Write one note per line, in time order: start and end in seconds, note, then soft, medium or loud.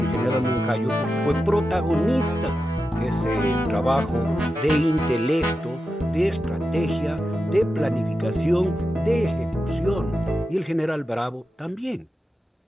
0.00 0.41 E3 medium
0.00 0.14 E3 medium
0.00 0.40 G#3 medium
0.14 0.41 G#2 loud
0.14 0.21 D3 loud
0.14 0.38 B3 medium
0.14 0.38 B4 medium
0.14 0.38 B5 medium
0.29 0.36 D3 loud
0.42 0.56 G#2 medium
0.42 0.77 E3 loud
0.42 0.67 E4 medium
0.42 0.68 E5 medium
0.42 0.68 E6 medium
0.57 1.25 A2 loud
0.74 0.85 A3 medium
0.74 0.85 A4 medium
0.74 0.86 A5 medium
0.88 1.00 E3 medium
0.88 1.02 A3 medium
0.88 1.01 D4 loud
0.88 1.00 E4 medium
0.88 1.00 E5 medium
1.03 1.26 G3 medium
1.03 1.31 A3 medium
1.03 1.32 C4 loud
1.03 1.27 G4 medium
1.03 1.27 G5 medium
1.30 1.71 E2 loud
1.30 1.56 E3 medium
1.30 1.39 A3 medium
1.30 1.39 C4 loud
1.30 1.56 E4 medium
1.30 1.56 E5 medium
1.47 1.74 E3 medium
1.47 1.74 A3 medium
1.61 1.73 A3 medium
1.61 1.73 A4 medium
1.61 1.73 A5 medium
1.74 2.42 E2 medium
1.74 1.87 G3 medium
1.74 1.87 G4 medium
1.74 1.88 G5 medium
1.90 2.14 E3 medium
1.90 2.45 E3 medium
1.90 2.46 G#3 medium
1.90 2.14 E4 medium
1.90 2.14 E5 loud
2.19 2.26 E3 loud
2.19 2.43 G#3 medium
2.19 2.44 G#4 medium
2.19 2.44 G#5 medium
2.26 2.34 F3 loud
2.33 2.54 E3 medium
2.48 2.75 E2 loud
2.48 2.72 B3 medium
2.48 2.72 B4 medium
2.48 2.73 B5 medium
2.54 2.62 D3 medium
2.63 2.85 E3 medium
2.77 2.91 B1 medium
2.77 3.02 E4 medium
2.77 3.02 E5 medium
2.77 3.02 E6 medium
2.92 3.60 A1 loud
2.92 3.07 B2 medium
2.92 3.06 E3 medium
3.07 3.21 C3 medium
3.07 3.21 E3 loud
3.07 3.19 A3 medium
3.07 3.19 A4 medium
3.07 3.19 A5 medium
3.21 3.33 E3 medium
3.21 3.37 A3 loud
3.21 3.36 C4 loud
3.21 3.34 E4 medium
3.21 3.34 E5 medium
3.36 3.60 G3 medium
3.36 3.66 G3 medium
3.36 3.66 B3 loud
3.36 3.60 G4 medium
3.36 3.61 G5 medium
3.65 4.06 E2 loud
3.65 3.90 E3 medium
3.65 3.81 F3 medium
3.65 3.81 A3 loud
3.65 3.90 E4 medium
3.65 3.90 E5 medium
3.82 3.94 A3 medium
3.82 3.96 C4 loud
3.95 4.02 F3 medium
3.95 4.07 A3 medium
3.95 4.02 A3 loud
3.95 4.07 A4 medium
3.95 4.07 A5 medium
4.08 4.36 E2 medium
4.08 4.24 E3 medium
4.08 4.22 G3 medium
4.08 4.24 G3 loud
4.08 4.22 G4 medium
4.08 4.22 G5 medium
4.24 4.36 E3 medium
4.24 4.32 E3 medium
4.24 4.32 G#3 loud
4.24 4.37 E4 medium
4.24 4.37 E5 medium
4.32 4.39 F3 medium
4.38 4.49 E2 medium
4.38 4.44 E3 loud
4.38 4.44 G#3 loud
4.38 4.46 B3 loud
4.38 4.49 E4 loud
4.38 4.49 G#4 medium
4.38 4.49 B4 medium
4.55 4.61 D3 loud
4.68 4.79 E2 medium
4.68 4.75 E3 loud
4.68 4.96 E3 loud
4.68 4.75 G#3 loud
4.68 4.75 B3 loud
4.68 4.78 E4 medium
4.68 4.78 G#4 medium
4.68 4.78 B4 loud
4.97 5.09 E2 loud
4.97 5.25 E3 loud
4.97 5.05 E3 loud
4.97 5.05 G#3 medium
4.97 5.05 B3 medium
4.97 5.08 E4 loud
4.97 5.07 G#4 loud
4.97 5.07 B4 loud
5.28 5.57 D3 medium
5.42 5.53 E2 loud
5.42 5.49 E3 loud
5.42 5.49 G#3 loud
5.42 5.49 B3 loud
5.42 5.52 E4 medium
5.42 5.52 G#4 medium
5.42 5.51 B4 medium
5.57 5.81 E3 medium
5.57 5.81 E4 medium
5.57 5.81 E5 medium
5.86 5.98 G3 medium
5.86 5.98 G4 medium
5.86 5.99 A4 medium
6.00 6.42 E2 loud
6.00 6.25 E3 medium
6.00 6.25 E4 medium
6.00 6.26 E5 medium
6.31 6.55 G3 medium
6.31 6.55 G4 medium
6.31 6.55 A4 medium
6.44 7.12 E2 loud
6.60 6.72 E3 medium
6.60 6.72 E4 medium
6.60 6.73 E5 medium
6.75 6.87 G#3 medium
6.75 6.87 G#4 medium
6.75 6.87 B4 medium
6.89 7.13 E3 loud
6.89 7.13 E4 loud
6.89 7.14 E5 loud
7.18 7.59 G#2 medium
7.18 7.30 G#3 medium
7.18 7.30 G#4 medium
7.18 7.30 B4 medium
7.33 7.45 E3 medium
7.33 7.45 E4 medium
7.33 7.45 E5 medium
7.48 7.72 G#3 medium
7.48 7.72 G#4 medium
7.48 7.72 B4 medium
7.62 8.30 A2 medium
7.77 7.89 E3 medium
7.77 7.89 E4 medium
7.77 7.89 E5 medium
7.92 8.16 E3 medium
7.92 8.16 E4 medium
7.92 8.16 E5 medium
8.21 8.33 G3 medium
8.21 8.33 G4 medium
8.21 8.34 A4 medium
8.35 8.77 E2 loud
8.35 8.60 E3 medium
8.35 8.60 E4 medium
8.35 8.60 E5 medium
8.65 8.89 G3 medium
8.65 8.89 G4 medium
8.65 8.89 A4 medium
8.79 9.48 E2 loud
8.95 9.07 E3 medium
8.95 9.07 E4 medium
8.95 9.07 E5 loud
9.10 9.22 G#3 medium
9.10 9.22 G#4 medium
9.10 9.22 B4 medium
9.25 9.48 E3 medium
9.25 9.49 E4 loud
9.25 9.49 E5 loud
9.53 9.94 B1 medium
9.53 9.66 G#3 medium
9.53 9.66 G#4 medium
9.53 9.66 B4 medium
9.68 9.80 E3 medium
9.68 9.81 E4 loud
9.68 9.81 E5 medium
9.84 10.07 G#3 medium
9.84 10.08 G#4 medium
9.84 10.08 B4 medium
9.97 10.23 A1 medium
10.12 10.24 E3 medium
10.12 10.25 E4 medium
10.12 10.25 E5 medium
10.26 10.40 A1 medium
10.26 10.40 A3 medium
10.26 10.41 E4 medium
10.26 10.41 G4 medium
10.26 10.41 A4 medium
10.26 10.41 C5 medium
10.26 10.41 E5 loud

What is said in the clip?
el general Moncayo porque fue protagonista de ese trabajo de intelecto, de estrategia, de planificación, de ejecución. Y el general Bravo también.